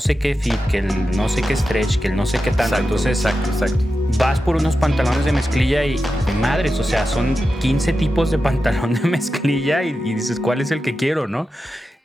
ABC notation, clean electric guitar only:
X:1
M:4/4
L:1/16
Q:"Swing 16ths" 1/4=130
K:G#m
V:1 name="Clean electric guitar"
z8 z2 [G,FAB]3 [G,FAB] z2 | z6 z [G,FAB]8- [G,FAB] | z8 z2 [C,CEB]3 [C,CEB] z2 | z6 z [F,EGAd]4 [F,EGAf] z4 |
[G,FAB]16- | [G,FAB]16 |]